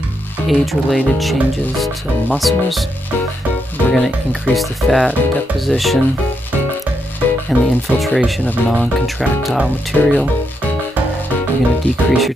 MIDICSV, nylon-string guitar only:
0, 0, Header, 1, 2, 480
1, 0, Start_track
1, 0, Key_signature, 5, "minor"
1, 0, Tempo, 341491
1, 53, Time_signature, 4, 2, 24, 8
1, 17257, End_track
2, 0, Start_track
2, 0, Title_t, "Nylon-string guitar"
2, 0, Program_c, 0, 24
2, 529, Note_on_c, 0, 63, 69
2, 533, Note_on_c, 0, 68, 66
2, 539, Note_on_c, 0, 73, 77
2, 869, Note_off_c, 0, 63, 0
2, 870, Note_off_c, 0, 68, 0
2, 874, Note_off_c, 0, 73, 0
2, 1488, Note_on_c, 0, 63, 71
2, 1495, Note_on_c, 0, 68, 66
2, 1502, Note_on_c, 0, 70, 75
2, 1829, Note_off_c, 0, 63, 0
2, 1832, Note_off_c, 0, 68, 0
2, 1836, Note_off_c, 0, 70, 0
2, 2460, Note_on_c, 0, 63, 82
2, 2467, Note_on_c, 0, 68, 75
2, 2475, Note_on_c, 0, 71, 96
2, 2627, Note_off_c, 0, 63, 0
2, 2631, Note_off_c, 0, 68, 0
2, 2633, Note_off_c, 0, 71, 0
2, 2942, Note_on_c, 0, 63, 74
2, 2949, Note_on_c, 0, 68, 66
2, 2954, Note_on_c, 0, 71, 83
2, 3108, Note_off_c, 0, 63, 0
2, 3110, Note_off_c, 0, 68, 0
2, 3114, Note_off_c, 0, 71, 0
2, 3420, Note_on_c, 0, 63, 81
2, 3428, Note_on_c, 0, 68, 76
2, 3433, Note_on_c, 0, 71, 88
2, 3756, Note_off_c, 0, 63, 0
2, 3756, Note_off_c, 0, 68, 0
2, 3761, Note_off_c, 0, 71, 0
2, 4383, Note_on_c, 0, 61, 86
2, 4392, Note_on_c, 0, 66, 80
2, 4396, Note_on_c, 0, 70, 92
2, 4549, Note_off_c, 0, 61, 0
2, 4551, Note_off_c, 0, 66, 0
2, 4554, Note_off_c, 0, 70, 0
2, 4856, Note_on_c, 0, 61, 80
2, 4866, Note_on_c, 0, 66, 68
2, 4867, Note_on_c, 0, 70, 83
2, 5025, Note_off_c, 0, 61, 0
2, 5028, Note_off_c, 0, 66, 0
2, 5030, Note_off_c, 0, 70, 0
2, 5327, Note_on_c, 0, 61, 84
2, 5333, Note_on_c, 0, 66, 76
2, 5341, Note_on_c, 0, 70, 90
2, 5668, Note_off_c, 0, 61, 0
2, 5670, Note_off_c, 0, 66, 0
2, 5675, Note_off_c, 0, 70, 0
2, 6290, Note_on_c, 0, 63, 90
2, 6297, Note_on_c, 0, 68, 77
2, 6306, Note_on_c, 0, 71, 99
2, 6461, Note_off_c, 0, 63, 0
2, 6465, Note_off_c, 0, 68, 0
2, 6469, Note_off_c, 0, 71, 0
2, 6769, Note_on_c, 0, 63, 77
2, 6780, Note_on_c, 0, 71, 86
2, 6781, Note_on_c, 0, 68, 75
2, 6942, Note_off_c, 0, 63, 0
2, 6944, Note_off_c, 0, 68, 0
2, 6946, Note_off_c, 0, 71, 0
2, 7253, Note_on_c, 0, 63, 84
2, 7260, Note_on_c, 0, 68, 75
2, 7265, Note_on_c, 0, 71, 91
2, 7591, Note_off_c, 0, 63, 0
2, 7593, Note_off_c, 0, 68, 0
2, 7596, Note_off_c, 0, 71, 0
2, 8209, Note_on_c, 0, 61, 82
2, 8217, Note_on_c, 0, 66, 79
2, 8226, Note_on_c, 0, 70, 89
2, 8380, Note_off_c, 0, 61, 0
2, 8385, Note_off_c, 0, 66, 0
2, 8387, Note_off_c, 0, 70, 0
2, 8689, Note_on_c, 0, 61, 72
2, 8698, Note_on_c, 0, 66, 75
2, 8703, Note_on_c, 0, 68, 89
2, 8862, Note_off_c, 0, 61, 0
2, 8863, Note_off_c, 0, 66, 0
2, 8868, Note_off_c, 0, 68, 0
2, 9171, Note_on_c, 0, 61, 80
2, 9180, Note_on_c, 0, 66, 77
2, 9187, Note_on_c, 0, 73, 89
2, 9509, Note_off_c, 0, 61, 0
2, 9514, Note_off_c, 0, 66, 0
2, 9517, Note_off_c, 0, 73, 0
2, 10137, Note_on_c, 0, 63, 84
2, 10142, Note_on_c, 0, 68, 84
2, 10147, Note_on_c, 0, 71, 93
2, 10305, Note_off_c, 0, 63, 0
2, 10306, Note_off_c, 0, 68, 0
2, 10309, Note_off_c, 0, 71, 0
2, 10614, Note_on_c, 0, 63, 79
2, 10620, Note_on_c, 0, 68, 72
2, 10627, Note_on_c, 0, 70, 87
2, 10783, Note_off_c, 0, 63, 0
2, 10787, Note_off_c, 0, 68, 0
2, 10788, Note_off_c, 0, 70, 0
2, 11099, Note_on_c, 0, 63, 89
2, 11106, Note_on_c, 0, 68, 77
2, 11111, Note_on_c, 0, 73, 92
2, 11433, Note_off_c, 0, 63, 0
2, 11437, Note_off_c, 0, 68, 0
2, 11438, Note_off_c, 0, 73, 0
2, 12055, Note_on_c, 0, 61, 83
2, 12062, Note_on_c, 0, 66, 81
2, 12064, Note_on_c, 0, 70, 96
2, 12223, Note_off_c, 0, 61, 0
2, 12224, Note_off_c, 0, 66, 0
2, 12228, Note_off_c, 0, 70, 0
2, 12525, Note_on_c, 0, 61, 77
2, 12532, Note_on_c, 0, 66, 73
2, 12539, Note_on_c, 0, 70, 84
2, 12698, Note_off_c, 0, 61, 0
2, 12701, Note_off_c, 0, 66, 0
2, 12705, Note_off_c, 0, 70, 0
2, 13010, Note_on_c, 0, 61, 83
2, 13017, Note_on_c, 0, 66, 77
2, 13021, Note_on_c, 0, 68, 90
2, 13349, Note_off_c, 0, 61, 0
2, 13350, Note_off_c, 0, 66, 0
2, 13354, Note_off_c, 0, 68, 0
2, 13968, Note_on_c, 0, 63, 89
2, 13976, Note_on_c, 0, 68, 79
2, 13979, Note_on_c, 0, 71, 99
2, 14140, Note_off_c, 0, 63, 0
2, 14142, Note_off_c, 0, 68, 0
2, 14145, Note_off_c, 0, 71, 0
2, 14455, Note_on_c, 0, 63, 80
2, 14461, Note_on_c, 0, 68, 72
2, 14471, Note_on_c, 0, 70, 87
2, 14623, Note_off_c, 0, 63, 0
2, 14626, Note_off_c, 0, 68, 0
2, 14629, Note_off_c, 0, 70, 0
2, 14928, Note_on_c, 0, 63, 84
2, 14936, Note_on_c, 0, 68, 78
2, 14944, Note_on_c, 0, 73, 91
2, 15267, Note_off_c, 0, 63, 0
2, 15271, Note_off_c, 0, 68, 0
2, 15276, Note_off_c, 0, 73, 0
2, 15886, Note_on_c, 0, 61, 89
2, 15889, Note_on_c, 0, 66, 76
2, 15899, Note_on_c, 0, 70, 97
2, 16059, Note_off_c, 0, 61, 0
2, 16062, Note_off_c, 0, 66, 0
2, 16062, Note_off_c, 0, 70, 0
2, 16370, Note_on_c, 0, 63, 79
2, 16378, Note_on_c, 0, 67, 73
2, 16381, Note_on_c, 0, 70, 90
2, 16541, Note_off_c, 0, 63, 0
2, 16543, Note_off_c, 0, 67, 0
2, 16546, Note_off_c, 0, 70, 0
2, 16854, Note_on_c, 0, 63, 89
2, 16865, Note_on_c, 0, 67, 75
2, 16865, Note_on_c, 0, 70, 93
2, 17192, Note_off_c, 0, 63, 0
2, 17194, Note_off_c, 0, 67, 0
2, 17196, Note_off_c, 0, 70, 0
2, 17257, End_track
0, 0, End_of_file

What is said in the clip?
age-related changes to muscles. We're going to increase the fat deposition and the infiltration of non-contractile material. You're going to decrease your